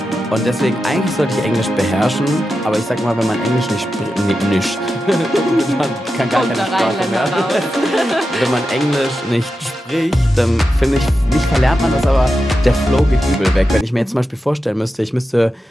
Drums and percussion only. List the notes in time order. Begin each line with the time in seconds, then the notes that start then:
0.13 snare, closed hi-hat
0.25 closed hi-hat
0.36 open hi-hat
0.48 closed hi-hat
0.60 snare, closed hi-hat
0.72 closed hi-hat
0.84 open hi-hat
0.96 closed hi-hat
1.08 snare, closed hi-hat
1.20 closed hi-hat
1.32 open hi-hat
1.44 closed hi-hat
1.55 snare, closed hi-hat
1.67 closed hi-hat
1.79 open hi-hat
2.03 snare, closed hi-hat
2.15 closed hi-hat
2.27 open hi-hat
2.39 closed hi-hat
2.51 snare, closed hi-hat
2.63 closed hi-hat
2.75 snare, open hi-hat
2.86 closed hi-hat
2.98 snare, closed hi-hat
3.10 closed hi-hat
3.22 snare, open hi-hat
3.34 closed hi-hat
3.46 snare, closed hi-hat
3.58 closed hi-hat
3.70 snare, open hi-hat
3.82 closed hi-hat
3.94 snare, closed hi-hat
4.06 closed hi-hat
4.17 snare, open hi-hat
4.29 closed hi-hat
4.41 snare, closed hi-hat
4.53 closed hi-hat
4.65 snare, open hi-hat
4.77 closed hi-hat
4.89 snare, closed hi-hat
5.01 closed hi-hat
5.13 snare, open hi-hat
5.25 closed hi-hat
5.36 snare, closed hi-hat
5.48 closed hi-hat
5.60 snare, open hi-hat
5.72 closed hi-hat
5.84 snare, closed hi-hat
5.96 closed hi-hat
6.08 snare, open hi-hat
6.20 closed hi-hat
6.32 snare, closed hi-hat
6.44 snare, closed hi-hat
6.56 snare, open hi-hat
6.68 snare, closed hi-hat
6.79 snare, closed hi-hat
6.91 snare, closed hi-hat
7.03 snare, open hi-hat
7.15 snare, closed hi-hat
7.27 snare, closed hi-hat
7.39 snare, closed hi-hat
7.51 snare, open hi-hat
7.63 snare
7.75 snare, closed hi-hat
7.87 snare, closed hi-hat
7.98 snare, open hi-hat
8.10 snare
8.22 snare, closed hi-hat
8.34 snare, closed hi-hat
8.46 snare, open hi-hat
8.58 snare
8.70 snare, closed hi-hat
8.82 snare, closed hi-hat
8.94 snare, open hi-hat
9.06 snare, closed hi-hat
10.13 kick, closed hi-hat, crash
10.25 closed hi-hat
10.37 open hi-hat
10.48 closed hi-hat
10.60 kick, clap, closed hi-hat
10.72 closed hi-hat
10.84 open hi-hat
10.96 closed hi-hat
11.08 kick, closed hi-hat
11.20 closed hi-hat
11.32 open hi-hat
11.44 finger snap, closed hi-hat
11.55 kick, clap, closed hi-hat
11.68 closed hi-hat
11.79 open hi-hat
11.91 closed hi-hat
12.03 kick, closed hi-hat
12.15 closed hi-hat
12.27 open hi-hat
12.39 closed hi-hat
12.51 kick, clap, closed hi-hat
12.63 closed hi-hat
12.75 open hi-hat
12.86 closed hi-hat
12.98 kick, closed hi-hat
13.10 closed hi-hat
13.22 open hi-hat
13.34 finger snap
13.46 kick, clap, closed hi-hat
13.58 closed hi-hat
13.70 open hi-hat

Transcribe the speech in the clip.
Und deswegen, eigentlich sollte ich Englisch beherrschen, aber ich sag mal, wenn man Englisch nicht spricht, nee, nicht. Guck, bitte, man kann gar keine Sprache mehr. wenn man Englisch nicht spricht, dann finde ich, nicht verlernt man das, aber der Flow geht übel weg. Wenn ich mir jetzt zum Beispiel vorstellen müsste, ich müsste